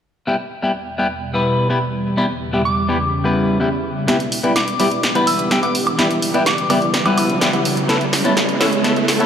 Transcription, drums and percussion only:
4.08 snare soft
4.08 closed hi-hat medium
4.20 closed hi-hat soft
4.32 open hi-hat medium
4.44 closed hi-hat soft
4.56 snare soft
4.56 closed hi-hat medium
4.68 closed hi-hat soft
4.80 open hi-hat medium
4.92 closed hi-hat soft
5.03 snare soft
5.03 closed hi-hat medium
5.15 closed hi-hat soft
5.27 open hi-hat loud
5.39 closed hi-hat soft
5.51 snare medium
5.51 closed hi-hat medium
5.63 closed hi-hat soft
5.75 open hi-hat medium
5.87 closed hi-hat soft
5.87 high woodblock medium
5.99 snare medium
5.99 closed hi-hat medium
6.11 closed hi-hat soft
6.22 open hi-hat loud
6.34 closed hi-hat soft
6.46 snare medium
6.46 closed hi-hat medium
6.58 closed hi-hat soft
6.70 open hi-hat medium
6.70 high woodblock medium
6.82 closed hi-hat soft
6.94 snare medium
6.94 closed hi-hat medium
7.06 closed hi-hat soft
7.06 high woodblock medium
7.18 open hi-hat loud
7.18 high woodblock medium
7.30 closed hi-hat soft
7.41 snare medium
7.41 closed hi-hat medium
7.53 closed hi-hat soft
7.65 open hi-hat loud
7.77 closed hi-hat soft
7.89 snare medium
7.89 closed hi-hat medium
8.01 closed hi-hat soft
8.13 snare medium
8.13 open hi-hat loud
8.25 closed hi-hat soft
8.37 snare medium
8.37 closed hi-hat medium
8.49 closed hi-hat soft
8.61 snare medium
8.61 open hi-hat medium
8.73 closed hi-hat soft
8.84 snare medium
8.84 closed hi-hat medium
8.96 closed hi-hat soft
9.08 snare medium
9.08 open hi-hat loud
9.20 closed hi-hat soft

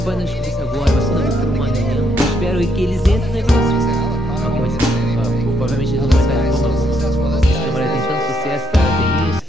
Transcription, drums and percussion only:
0.00 closed hi-hat soft
0.44 closed hi-hat medium
0.87 kick loud
0.87 closed hi-hat medium
1.31 closed hi-hat soft
1.75 closed hi-hat soft
2.18 snare medium
2.18 clap loud
2.18 closed hi-hat medium
2.63 closed hi-hat soft
3.05 kick medium
3.05 closed hi-hat medium
3.49 kick loud
3.49 closed hi-hat loud
3.93 closed hi-hat soft
4.37 closed hi-hat soft
4.80 snare medium
4.80 clap loud
4.80 closed hi-hat medium
5.24 closed hi-hat soft
5.68 closed hi-hat medium
6.12 kick loud
6.12 closed hi-hat loud
6.56 closed hi-hat soft
6.99 closed hi-hat soft
7.43 kick medium
7.43 crash medium
8.75 kick loud
8.75 crash medium
9.18 ride soft

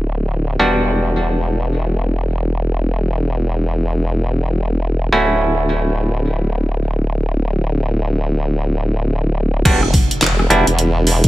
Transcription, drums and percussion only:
9.65 kick loud
9.65 closed hi-hat medium
9.65 crash loud
9.83 cross-stick medium
9.94 kick loud
9.94 open hi-hat medium
10.11 closed hi-hat medium
10.22 clap loud
10.22 closed hi-hat medium
10.39 cross-stick medium
10.50 closed hi-hat medium
10.67 closed hi-hat medium
10.79 closed hi-hat medium
11.07 open hi-hat medium
11.24 kick loud
11.24 closed hi-hat medium

